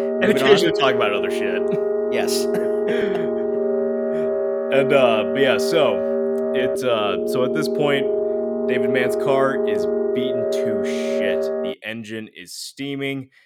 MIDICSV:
0, 0, Header, 1, 2, 480
1, 0, Start_track
1, 0, Key_signature, -4, "minor"
1, 0, Tempo, 500000
1, 11266, End_track
2, 0, Start_track
2, 0, Title_t, "Glass harmonica"
2, 0, Program_c, 0, 92
2, 0, Note_on_c, 0, 58, 70
2, 0, Note_on_c, 0, 67, 66
2, 0, Note_on_c, 0, 75, 81
2, 40, Note_on_c, 0, 65, 69
2, 41, Note_on_c, 0, 68, 66
2, 3221, Note_off_c, 0, 58, 0
2, 3229, Note_off_c, 0, 65, 0
2, 3229, Note_off_c, 0, 68, 0
2, 3258, Note_on_c, 0, 73, 70
2, 3259, Note_on_c, 0, 58, 73
2, 6446, Note_off_c, 0, 67, 0
2, 6446, Note_off_c, 0, 75, 0
2, 6449, Note_off_c, 0, 58, 0
2, 6449, Note_off_c, 0, 73, 0
2, 6482, Note_on_c, 0, 58, 69
2, 6483, Note_on_c, 0, 65, 63
2, 6483, Note_on_c, 0, 67, 62
2, 6483, Note_on_c, 0, 68, 64
2, 6483, Note_on_c, 0, 75, 75
2, 9672, Note_off_c, 0, 65, 0
2, 9672, Note_off_c, 0, 68, 0
2, 9673, Note_off_c, 0, 67, 0
2, 9706, Note_on_c, 0, 67, 65
2, 9706, Note_on_c, 0, 73, 60
2, 11266, Note_off_c, 0, 58, 0
2, 11266, Note_off_c, 0, 67, 0
2, 11266, Note_off_c, 0, 73, 0
2, 11266, Note_off_c, 0, 75, 0
2, 11266, End_track
0, 0, End_of_file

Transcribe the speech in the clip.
And moving on. occasionally talk about other shit. Yes, and uh but yeah, so it uh so at this point, David Mann's car is beaten to shit. The engine is steaming.